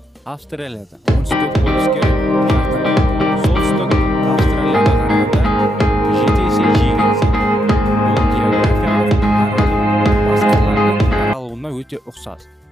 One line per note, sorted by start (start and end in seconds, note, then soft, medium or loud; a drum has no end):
1.08 4.82 C3 medium
1.08 4.82 G3 medium
1.08 4.82 D#4 medium
1.08 2.95 C5 medium
1.08 kick loud
1.31 1.43 D#3 medium
1.31 1.43 G3 medium
1.31 1.44 C4 medium
1.31 1.44 G4 medium
1.55 kick loud
1.66 1.86 D#3 medium
1.66 1.86 G3 medium
1.66 1.86 C4 medium
1.66 1.86 G4 medium
2.01 2.47 D#3 medium
2.01 2.47 G3 medium
2.01 2.47 C4 medium
2.01 2.47 G4 medium
2.01 kick loud
2.49 2.82 D#3 medium
2.49 2.82 G3 medium
2.49 2.82 C4 medium
2.49 2.83 G4 medium
2.49 kick loud
2.84 3.17 D#3 medium
2.84 3.18 G3 medium
2.84 3.18 C4 soft
2.84 3.18 G4 medium
2.97 8.60 A#4 medium
2.97 kick loud
3.20 3.32 D#3 medium
3.20 3.32 G3 medium
3.20 3.32 C4 medium
3.20 3.33 G4 medium
3.44 kick loud
3.55 3.75 D#3 medium
3.55 3.75 G3 medium
3.55 3.75 C4 medium
3.55 3.75 G4 medium
3.90 4.35 D#3 medium
3.90 4.36 G3 medium
3.90 4.36 C4 medium
3.90 4.36 G4 medium
3.90 kick loud
4.38 4.71 D#3 medium
4.38 4.71 G3 medium
4.38 4.71 C4 medium
4.38 4.72 G4 medium
4.38 kick loud
4.73 5.06 G#2 medium
4.73 5.06 D#3 medium
4.73 5.07 A#3 medium
4.73 5.07 C4 medium
4.73 5.07 G#4 medium
4.86 11.33 G#2 medium
4.86 11.33 G#3 medium
4.86 11.33 C5 medium
4.86 kick loud
5.09 5.21 G#2 medium
5.09 5.21 D#3 medium
5.09 5.21 A#3 medium
5.09 5.22 C4 medium
5.09 5.22 G#4 medium
5.33 kick loud
5.44 5.64 G#2 medium
5.44 5.64 D#3 medium
5.44 5.64 A#3 medium
5.44 5.64 C4 medium
5.44 5.64 G#4 medium
5.80 6.24 G#2 medium
5.80 6.25 D#3 medium
5.80 6.25 A#3 medium
5.80 6.25 C4 medium
5.80 6.25 G#4 medium
5.80 kick loud
6.27 6.60 G#2 medium
6.27 6.60 D#3 medium
6.27 6.60 A#3 medium
6.27 6.60 C4 medium
6.27 6.61 G#4 medium
6.27 kick loud
6.62 6.95 G#2 medium
6.62 6.95 D#3 medium
6.62 6.96 A#3 medium
6.62 6.96 C4 soft
6.62 6.96 G#4 medium
6.75 kick loud
6.98 7.10 G#2 medium
6.98 7.10 D#3 medium
6.98 7.10 A#3 medium
6.98 7.11 C4 medium
6.98 7.11 G#4 medium
7.22 kick loud
7.33 7.53 G#2 medium
7.33 7.53 D#3 medium
7.33 7.53 A#3 medium
7.33 7.53 C4 medium
7.33 7.53 G#4 medium
7.69 8.13 G#2 medium
7.69 8.14 D#3 medium
7.69 8.14 A#3 medium
7.69 8.14 C4 medium
7.69 8.14 G#4 medium
7.69 kick loud
8.16 8.49 G#2 medium
8.16 8.49 D#3 medium
8.16 8.49 A#3 medium
8.16 8.49 C4 medium
8.16 8.50 G#4 medium
8.16 kick loud
8.51 8.84 G#2 medium
8.51 8.85 F3 medium
8.51 8.85 G#3 medium
8.51 8.85 C4 medium
8.51 8.85 G#4 medium
8.64 11.33 F4 medium
8.64 kick loud
8.87 8.99 G#2 medium
8.87 8.99 F3 medium
8.87 8.99 G#3 medium
8.87 9.00 C4 medium
8.87 9.00 G#4 medium
9.11 kick loud
9.22 9.42 G#2 medium
9.22 9.42 F3 medium
9.22 9.42 G#3 medium
9.22 9.42 C4 medium
9.22 9.42 G#4 medium
9.58 10.02 G#2 medium
9.58 10.03 F3 medium
9.58 10.03 G#3 medium
9.58 10.03 C4 medium
9.58 10.03 G#4 medium
9.58 kick loud
10.05 10.38 G#2 medium
10.05 10.38 F3 medium
10.05 10.38 G#3 medium
10.05 10.38 C4 medium
10.05 10.38 G#4 medium
10.05 kick loud
10.40 10.73 G#2 medium
10.40 10.73 F3 medium
10.40 10.74 G#3 medium
10.40 10.74 C4 medium
10.40 10.74 G#4 medium
10.53 kick loud
10.76 10.88 G#2 medium
10.76 10.88 F3 medium
10.76 10.88 G#3 medium
10.76 10.89 C4 medium
10.76 10.89 G#4 medium
11.00 kick loud
11.11 11.31 G#2 medium
11.11 11.31 F3 medium
11.11 11.31 G#3 medium
11.11 11.31 C4 medium
11.11 11.31 G#4 medium